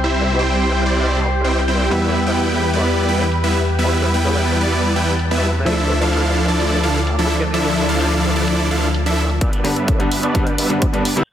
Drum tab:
HH |x-xxx--xx-xxxxxx|xxxxxx-xxxxxxxxx|xxxxxx-xxxxxxxxx|xxxxxx-xxxxxxxxx|
BD |----------------|----------------|----------------|----------------|

HH |xxxxxxxxxxxxxxxx|xxoxxxoxxxoxxxox|
BD |----------------|o---o---o---o---|